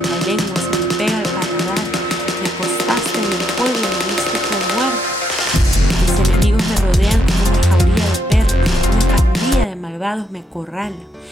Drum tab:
CC |----------------|----------------|----------------|----------------|
HH |x-xxxxx-xxxxx-x-|x-xxxxx-xxxxx-x-|x-xxxxx-xxxxx-x-|x-xxxxx---------|
SH |----------------|----------------|----------------|----------------|
SD |o-o-o-o-o-o-o-o-|o-o-o-o-o-o-o-o-|oooooooooooooooo|oooooooo-----ooo|
BD |----------------|----------------|----------------|----------------|

CC |x---------------|----------------|----------------|
HH |x-x-x-xxx-x-xxx-|x-x-x-xxx-x-xxx-|x-x-x-xxx-x-xxx-|
SH |-xx--xx--xx--xx-|-xx--xx--xx--xx-|-xx--xx--xx--xx-|
SD |----o-------o---|-o--o-------o---|----o-------o---|
BD |o---------o-----|o-o-------o-----|o---------o-----|